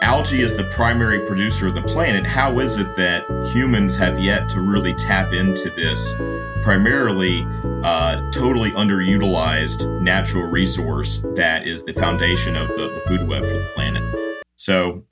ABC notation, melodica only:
X:1
M:4/4
L:1/16
Q:"Swing 16ths" 1/4=83
K:F#m
V:1 name="Melodica"
c d3 c4 A3 G3 A2- | A12 d4 | B c4- c B2 A8- | A12 z4 |
z2 B2 c4 e2 d2 c2 d2 |]